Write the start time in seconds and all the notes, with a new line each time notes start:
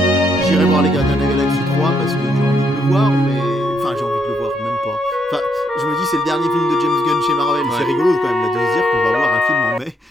Already playing: F#2 A#3 C#4 D#5
0.01 C#4 F#4 A#5
0.41 F#2 A#3 C#4 C#5
0.59 C#4 F#4 A#5
0.99 C#2 C#3 G#3 C#4 F4 G#4 G#5
1.19 C#4 G#4 G#5
1.58 C#3 F3
1.78 C#4 G#4 G#5
2.18 C#3 G#3
2.37 C#4 G#4 G#5
2.77 C#3 C#4
2.96 C#4 G#4 G#5
3.17 D#4
3.36 F4 C#5 C#6
3.95 G#4 C#6
4.53 C#5 C#6
5.12 B4
5.68 A#4 D6
6.26 F4 D6
7.61 B5
7.79 F4
7.99 F#4 A#5
8.55 A#4 A#5
9.14 D#5
9.72 C#5 A#5